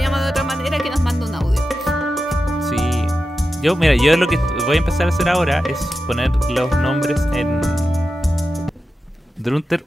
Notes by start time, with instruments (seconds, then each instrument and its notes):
Already playing: upright bass E2, santur E5
0.05 santur D4, cabasa
0.36 upright bass E2, santur D5, closed hi-hat, cabasa
0.50 closed hi-hat, cabasa
0.66 cabasa
0.80 cross-stick
0.96 upright bass E2, closed hi-hat, cabasa
1.10 closed hi-hat, cabasa
1.27 cabasa
1.41 upright bass B1, kick
1.56 santur D5, closed hi-hat, cabasa
1.71 cross-stick, closed hi-hat, cabasa
1.87 upright bass E2, santur D4, cabasa
2.01 santur D4
2.17 santur D5, closed hi-hat, cabasa
2.31 upright bass E2, kick, closed hi-hat, cabasa
2.47 santur D4, cabasa
2.77 upright bass E2, santur F#5, closed hi-hat, cabasa
2.92 closed hi-hat, cabasa
3.09 cabasa
3.38 upright bass E2, closed hi-hat, cabasa
3.53 closed hi-hat, cabasa
3.69 cabasa
3.83 upright bass B1, kick
3.99 santur B4, closed hi-hat, cabasa
4.13 cross-stick, closed hi-hat, cabasa
4.29 upright bass B1, santur D5, kick, cabasa
4.43 santur D5
4.59 santur D5, closed hi-hat, cabasa
4.74 upright bass E2, kick, closed hi-hat, cabasa
4.90 santur D4, cabasa
5.20 upright bass E2, santur D5, closed hi-hat, cabasa
5.35 closed hi-hat, cabasa
5.51 cabasa
5.65 cross-stick
5.81 upright bass E2, closed hi-hat, cabasa
5.96 closed hi-hat, cabasa
6.12 cabasa
6.25 upright bass B1, kick
6.41 santur D5, closed hi-hat, cabasa
6.56 cross-stick, closed hi-hat, cabasa
6.72 upright bass E2, santur D4, cabasa
6.86 santur D4
7.02 santur D5, closed hi-hat, cabasa
7.16 upright bass E2, kick, closed hi-hat, cabasa
7.32 santur D4, cabasa
7.62 upright bass E2, santur E5, closed hi-hat, cabasa
7.78 closed hi-hat, cabasa
7.94 cabasa
8.23 upright bass E2, closed hi-hat, cabasa
8.38 closed hi-hat, cabasa
8.55 cabasa